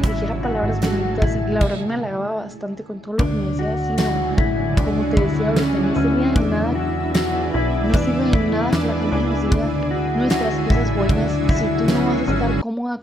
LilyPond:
<<
  \new Staff \with { instrumentName = "Clean electric guitar" } { \time 4/4 \key d \lydian \tempo 4 = 76 e'8 fis'8 fis'8 e'8 r2 | d'8 fis'8 fis'8 e'8 d'8 e'8 cis'8 cis'8 | d'8 fis'8 fis'8 e'8 d'8 e'8 d'8 d'8 | d'8 fis'8 fis'8 e'8 d'8 e'8 cis'8 cis'8 | }
  \new Staff \with { instrumentName = "Ambient pad" } { \clef bass \time 4/4 \key d \lydian << { e'2 r2 | e'1~ | e'1 | e'1 | } \\ { <d gis a>2 r2 | <d fis gis>1 | <gis b d'>1 | <d fis>1 | } >> }
  \new Staff \with { instrumentName = "Analog synth bass" } { \clef bass \time 4/4 \key d \lydian a,,8. gis,,8. a,,8 r2 | d,4. a,,8 d,4. d,8 | e,4. b,,8 e,4 e,8 cis,8 | d,4. a,,8 d,4. gis,,8 | }
  \new DrumStaff \with { instrumentName = "Drums" } \drummode { \time 4/4 <hh bd>4 <hh sn>8 bd8 <cymc bd>4 r4 | <bd cymr>4 <cymr sn tamb>8 bd8 <bd cymr>8 bd8 <cymr sn tamb>4 | <bd cymr>4 <cymr sn tamb>4 <bd cymr>8 bd8 <cymr sn tamb>4 | <bd cymr>4 <cymr sn tamb>8 bd8 <bd cymr>8 bd8 <cymr sn tamb>4 | }
>>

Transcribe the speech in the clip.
dijera palabras bonitas. Y la verdad me halagaba bastante con todo lo que me decía, sino, como te decía ahorita, no servía de nada no sirve de nada que la gente nos diga nuestras cosas buenas si tú no vas a estar cómoda